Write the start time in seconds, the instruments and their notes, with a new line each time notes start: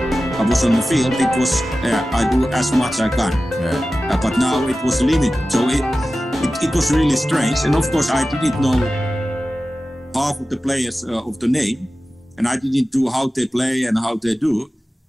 Already playing: overdriven electric guitar F2 F3 A3 C4, clean electric guitar F2 F3 E4 A4 C5
0.01 picked electric bass C2, clean electric guitar G4
0.10 overdriven electric guitar C3 F3 A3 C4, clean electric guitar A4, snare, closed hi-hat
0.21 clean electric guitar E5
0.31 picked electric bass C2, overdriven electric guitar F3 A3 C4, clean electric guitar E4, snare
0.41 clean electric guitar C5
0.50 overdriven electric guitar F2 C3 F3 A3 C4, clean electric guitar C3 E5, kick
0.61 picked electric bass F2, clean electric guitar C5
0.71 clean electric guitar A4 E5, snare
0.90 picked electric bass F1, overdriven electric guitar C3 F3 A3 C4, clean electric guitar F3 C5, mid tom
1.09 overdriven electric guitar F3 A3 C4, clean electric guitar B4, snare
1.13 clean electric guitar E4
1.22 picked electric bass F1, clean electric guitar G4
1.30 overdriven electric guitar F2 C3 F3 A3 C4, clean electric guitar F2 C5
1.51 picked electric bass F1, clean electric guitar F2 F3 E4 A4 B4 C5, kick, crash
1.72 clean electric guitar F3 C5, kick, closed hi-hat
1.82 picked electric bass A1
1.92 clean electric guitar E4 A4, snare, closed hi-hat
2.02 clean electric guitar F5
2.12 picked electric bass D2, clean electric guitar A4 E5, kick, closed hi-hat
2.22 clean electric guitar G4
2.31 clean electric guitar C3 A4, kick, closed hi-hat
2.43 picked electric bass D2, clean electric guitar C5
2.52 clean electric guitar E4 F4, closed hi-hat
2.72 picked electric bass F1, clean electric guitar F3 A4, snare, closed hi-hat
2.83 clean electric guitar D5
2.92 clean electric guitar E4 E5, closed hi-hat
3.03 picked electric bass C2
3.12 clean electric guitar F2 C5, kick, closed hi-hat
3.23 clean electric guitar A4
3.31 picked electric bass F2, clean electric guitar F2 B4, kick, closed hi-hat
3.51 clean electric guitar F3 C5, closed hi-hat
3.63 picked electric bass F2
3.72 clean electric guitar E4 A4, snare, closed hi-hat
3.82 clean electric guitar F5
3.92 picked electric bass F2, clean electric guitar A4 E5, kick, closed hi-hat
4.02 clean electric guitar G4
4.12 clean electric guitar C3 A4, kick, closed hi-hat
4.22 picked electric bass E1, clean electric guitar C5
4.31 clean electric guitar E4 F4, snare, closed hi-hat
4.52 picked electric bass E1, clean electric guitar F3 A4, snare, closed hi-hat
4.62 clean electric guitar D5
4.71 clean electric guitar E4 E5, closed hi-hat
4.83 picked electric bass F1
4.92 clean electric guitar F2 C5, kick, snare, closed hi-hat
5.02 clean electric guitar A4
5.12 picked electric bass D2, clean electric guitar D3 B4, kick, closed hi-hat
5.32 clean electric guitar F3 C5, kick, closed hi-hat
5.43 picked electric bass G2
5.53 clean electric guitar C4 A4, snare, closed hi-hat
5.62 clean electric guitar F5
5.73 picked electric bass C3, clean electric guitar F4 E5, kick, snare, closed hi-hat
5.83 clean electric guitar G4
5.93 clean electric guitar A2 A4, kick, closed hi-hat
6.03 picked electric bass C3, clean electric guitar C5
6.13 clean electric guitar C4 F4, closed hi-hat
6.33 picked electric bass D2, clean electric guitar F3 A4, snare, closed hi-hat
6.43 clean electric guitar D5
6.53 clean electric guitar C4 E5, closed hi-hat
6.63 picked electric bass A1
6.72 clean electric guitar D3 C5, kick, closed hi-hat
6.82 clean electric guitar A4
6.93 clean electric guitar D3 B4, picked electric bass D3, kick, closed hi-hat
7.13 clean electric guitar F3 C5, closed hi-hat
7.23 picked electric bass D3
7.33 clean electric guitar C4 A4, snare, closed hi-hat
7.43 clean electric guitar F5
7.53 picked electric bass D3, clean electric guitar F4 E5, kick, closed hi-hat
7.62 clean electric guitar G4
7.72 clean electric guitar A2 A4, kick, snare, closed hi-hat
7.83 picked electric bass C2, clean electric guitar C5
7.92 clean electric guitar C4 F4, closed hi-hat
8.13 picked electric bass C2, clean electric guitar F3 A4, snare
8.22 clean electric guitar D5
8.33 clean electric guitar C4 E5, mid tom
8.44 picked electric bass D2
8.52 clean electric guitar D3 C5, floor tom
8.63 clean electric guitar A4
8.73 picked electric bass F1, clean electric guitar F2, kick, floor tom, crash
8.78 clean electric guitar F3 A4
8.82 clean electric guitar C4 C5
8.86 clean electric guitar F5
8.93 clean electric guitar A4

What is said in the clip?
I was on the field, it was uh, I do as much I can. Right. Uh, but now it was limited. So it, it, it was really strange. And of course, I didn't know half of the players uh, of the name, and I didn't do how they play and how they do.